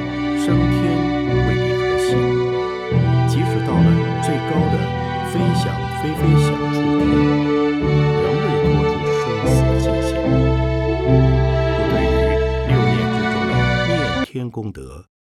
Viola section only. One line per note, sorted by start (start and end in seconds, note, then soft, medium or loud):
0.08 0.47 D5 soft
0.49 0.88 D5 soft
0.89 1.28 D5 soft
1.29 1.69 D5 soft
1.71 2.09 D5 soft
2.11 2.50 D5 soft
2.51 2.91 D5 soft
2.92 3.32 G4 soft
2.92 3.32 B4 soft
3.33 3.73 G4 soft
3.33 3.73 B4 soft
3.74 4.13 G4 soft
3.74 4.13 B4 soft
4.14 4.53 G4 soft
4.14 4.53 B4 soft
4.54 4.95 G4 soft
4.54 4.95 B4 soft
4.96 5.36 G3 soft
4.96 5.35 B4 soft
5.36 5.76 G4 soft
5.36 5.76 B4 soft
5.77 6.17 G4 soft
5.77 6.17 B4 soft
6.18 6.58 A4 soft
6.18 6.57 D5 soft
6.59 6.97 A4 soft
6.59 6.98 D5 soft
6.99 7.39 A4 soft
6.99 7.38 D5 soft
7.39 7.80 A4 soft
7.39 7.80 D5 soft
7.81 8.20 A4 soft
7.81 8.21 D5 soft
8.22 8.61 A4 soft
8.22 8.61 D5 soft
8.62 9.02 A4 soft
8.62 9.02 D5 soft
9.04 9.43 A4 soft
9.04 9.43 D5 soft
9.44 9.83 A4 soft
9.84 10.24 A4 soft
10.25 10.64 A4 medium
10.65 11.05 A4 soft
11.07 11.46 A4 soft
11.47 11.87 A4 soft
11.88 12.27 A4 soft
12.28 12.69 A4 soft
12.69 13.09 D5 medium
12.69 13.09 F#5 soft
13.11 13.49 D5 soft
13.11 13.49 F#5 soft
13.50 13.90 D5 soft
13.50 13.90 F#5 soft
13.91 14.24 D5 soft
13.91 14.24 F#5 soft